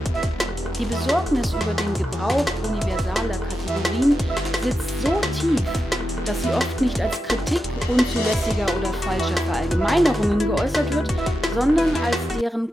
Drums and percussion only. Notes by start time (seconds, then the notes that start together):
0.06 kick, closed hi-hat
0.14 snare
0.23 kick, snare, closed hi-hat
0.40 snare, closed hi-hat
0.49 cross-stick
0.57 closed hi-hat, open hi-hat
0.66 cross-stick
0.75 closed hi-hat, open hi-hat
0.83 snare
0.92 closed hi-hat
1.00 snare
1.09 snare, closed hi-hat
1.18 snare
1.26 cross-stick, closed hi-hat, open hi-hat
1.35 snare
1.43 kick, closed hi-hat
1.61 snare, closed hi-hat
1.78 snare, closed hi-hat
1.87 cross-stick, snare
1.95 kick, closed hi-hat, open hi-hat
2.04 cross-stick
2.12 closed hi-hat
2.30 kick, snare, closed hi-hat
2.38 snare, closed hi-hat
2.47 snare, closed hi-hat
2.56 snare
2.64 cross-stick, closed hi-hat, open hi-hat
2.73 cross-stick
2.81 kick, closed hi-hat
2.90 snare
2.99 kick, snare, closed hi-hat
3.16 snare, closed hi-hat
3.25 cross-stick
3.33 closed hi-hat, open hi-hat
3.42 cross-stick
3.50 closed hi-hat, open hi-hat
3.59 snare
3.68 closed hi-hat
3.76 snare
3.85 snare, closed hi-hat
3.94 snare
4.02 cross-stick, closed hi-hat, open hi-hat
4.11 snare
4.19 kick, closed hi-hat
4.37 snare, closed hi-hat
4.45 snare, closed hi-hat
4.54 snare, closed hi-hat
4.62 cross-stick, snare, closed hi-hat
4.71 kick, closed hi-hat, open hi-hat
4.80 cross-stick
4.88 closed hi-hat
5.06 kick, snare, closed hi-hat
5.14 snare
5.23 snare, closed hi-hat
5.32 snare
5.40 cross-stick, closed hi-hat, open hi-hat
5.49 cross-stick
5.57 kick, closed hi-hat
5.66 snare
5.75 kick, snare, closed hi-hat
5.92 snare, closed hi-hat
6.00 cross-stick
6.09 closed hi-hat, open hi-hat
6.18 cross-stick
6.26 closed hi-hat, open hi-hat
6.35 snare
6.44 closed hi-hat
6.52 snare
6.61 snare, closed hi-hat
6.69 snare
6.78 cross-stick, closed hi-hat, open hi-hat
6.87 snare
6.95 kick, closed hi-hat
7.13 snare, closed hi-hat
7.30 snare, closed hi-hat
7.38 cross-stick, snare
7.47 kick, snare, closed hi-hat, open hi-hat
7.51 snare, closed hi-hat
7.56 cross-stick, snare, closed hi-hat
7.64 closed hi-hat
7.81 kick, snare, closed hi-hat
7.90 snare
7.99 snare, closed hi-hat
8.07 snare
8.16 cross-stick, closed hi-hat, open hi-hat
8.25 cross-stick, snare, closed hi-hat
8.33 kick, closed hi-hat, crash
8.42 snare
8.50 kick, snare, closed hi-hat
8.68 snare, closed hi-hat
8.76 cross-stick
8.85 closed hi-hat, open hi-hat
8.94 cross-stick
9.02 closed hi-hat, open hi-hat
9.11 snare
9.19 closed hi-hat
9.28 snare
9.37 snare, closed hi-hat
9.45 snare
9.54 cross-stick, closed hi-hat, open hi-hat
9.63 snare
9.71 kick, closed hi-hat
9.88 snare, closed hi-hat
9.97 snare, closed hi-hat
10.06 snare, closed hi-hat
10.14 cross-stick, snare, closed hi-hat
10.23 kick, closed hi-hat, open hi-hat
10.31 cross-stick
10.40 closed hi-hat
10.57 kick, snare, closed hi-hat
10.66 snare
10.75 snare, closed hi-hat
10.83 snare
10.92 cross-stick, closed hi-hat, open hi-hat
11.00 cross-stick
11.09 kick, closed hi-hat
11.18 snare
11.26 kick, snare, closed hi-hat
11.44 snare, closed hi-hat
11.52 cross-stick
11.61 closed hi-hat, open hi-hat
11.69 cross-stick
11.78 closed hi-hat, open hi-hat
11.87 snare
11.95 closed hi-hat
12.04 snare
12.13 snare, closed hi-hat
12.21 snare
12.30 cross-stick, closed hi-hat, open hi-hat